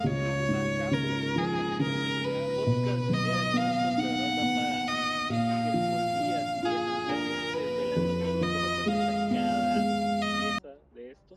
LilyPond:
<<
  \new Staff \with { instrumentName = "Violin" } { \time 6/8 \key bes \phrygian \tempo 4. = 45 des''4 bes'8 aes'8 bes'8 ces''8~ | ces''8 dis''8 f''8 fis''4 dis''8 | f''4. aes'8 bes'8 ces''8~ | ces''8 ees''8 f''8 f''4 ees''8 | }
  \new Staff \with { instrumentName = "Felt piano" } { \clef bass \time 6/8 \key bes \phrygian des,8 aes,8 des8 f8 des4 | b,8 fis8 b8 dis'8 b4 | bes,8 f8 d'8 f'8 d'4 | f,8 f8 aes8 ces'8 aes4 | }
>>